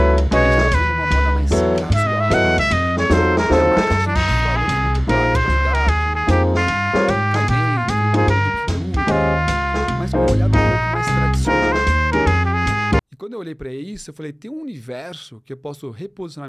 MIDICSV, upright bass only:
0, 0, Header, 1, 3, 480
1, 0, Start_track
1, 0, Tempo, 398142
1, 1343, Time_signature, 4, 2, 24, 8
1, 15666, End_track
2, 0, Start_track
2, 0, Title_t, "Upright bass"
2, 0, Program_c, 0, 32
2, 0, Note_on_c, 0, 37, 93
2, 367, Note_off_c, 0, 37, 0
2, 376, Note_on_c, 0, 35, 75
2, 845, Note_off_c, 0, 35, 0
2, 861, Note_on_c, 0, 39, 90
2, 1327, Note_off_c, 0, 39, 0
2, 1332, Note_on_c, 0, 37, 99
2, 1802, Note_off_c, 0, 37, 0
2, 1813, Note_on_c, 0, 40, 81
2, 2279, Note_off_c, 0, 40, 0
2, 2286, Note_on_c, 0, 44, 94
2, 2758, Note_off_c, 0, 44, 0
2, 2772, Note_on_c, 0, 42, 105
2, 2938, Note_off_c, 0, 42, 0
2, 2938, Note_on_c, 0, 40, 62
2, 3091, Note_off_c, 0, 40, 0
2, 3099, Note_on_c, 0, 37, 80
2, 3248, Note_off_c, 0, 37, 0
2, 3261, Note_on_c, 0, 41, 96
2, 3725, Note_off_c, 0, 41, 0
2, 3731, Note_on_c, 0, 40, 99
2, 4200, Note_off_c, 0, 40, 0
2, 4217, Note_on_c, 0, 39, 82
2, 4506, Note_off_c, 0, 39, 0
2, 4702, Note_on_c, 0, 42, 93
2, 5161, Note_off_c, 0, 42, 0
2, 5168, Note_on_c, 0, 34, 76
2, 5633, Note_off_c, 0, 34, 0
2, 5641, Note_on_c, 0, 36, 85
2, 6108, Note_off_c, 0, 36, 0
2, 6115, Note_on_c, 0, 34, 78
2, 6591, Note_off_c, 0, 34, 0
2, 6604, Note_on_c, 0, 37, 87
2, 7066, Note_off_c, 0, 37, 0
2, 7073, Note_on_c, 0, 39, 81
2, 7551, Note_off_c, 0, 39, 0
2, 7571, Note_on_c, 0, 41, 91
2, 8040, Note_off_c, 0, 41, 0
2, 8052, Note_on_c, 0, 43, 75
2, 8344, Note_off_c, 0, 43, 0
2, 8541, Note_on_c, 0, 44, 85
2, 9005, Note_off_c, 0, 44, 0
2, 9020, Note_on_c, 0, 46, 92
2, 9485, Note_off_c, 0, 46, 0
2, 9497, Note_on_c, 0, 44, 82
2, 9961, Note_off_c, 0, 44, 0
2, 9968, Note_on_c, 0, 43, 72
2, 10263, Note_off_c, 0, 43, 0
2, 10457, Note_on_c, 0, 41, 83
2, 10924, Note_off_c, 0, 41, 0
2, 10936, Note_on_c, 0, 39, 86
2, 11404, Note_off_c, 0, 39, 0
2, 11425, Note_on_c, 0, 37, 81
2, 11889, Note_off_c, 0, 37, 0
2, 11911, Note_on_c, 0, 36, 69
2, 12372, Note_off_c, 0, 36, 0
2, 12385, Note_on_c, 0, 32, 85
2, 12849, Note_off_c, 0, 32, 0
2, 12857, Note_on_c, 0, 34, 80
2, 13325, Note_off_c, 0, 34, 0
2, 13343, Note_on_c, 0, 36, 89
2, 13808, Note_off_c, 0, 36, 0
2, 13822, Note_on_c, 0, 37, 73
2, 14288, Note_off_c, 0, 37, 0
2, 14302, Note_on_c, 0, 39, 91
2, 14768, Note_off_c, 0, 39, 0
2, 14778, Note_on_c, 0, 41, 80
2, 15246, Note_off_c, 0, 41, 0
2, 15263, Note_on_c, 0, 44, 80
2, 15666, Note_off_c, 0, 44, 0
2, 15666, End_track
3, 0, Start_track
3, 0, Title_t, "Muted upright bass strokes"
3, 4535, Note_on_c, 9, 29, 45
3, 4656, Note_off_c, 9, 29, 0
3, 8361, Note_on_c, 9, 29, 40
3, 8481, Note_off_c, 9, 29, 0
3, 10288, Note_on_c, 9, 29, 41
3, 10408, Note_off_c, 9, 29, 0
3, 15666, End_track
0, 0, End_of_file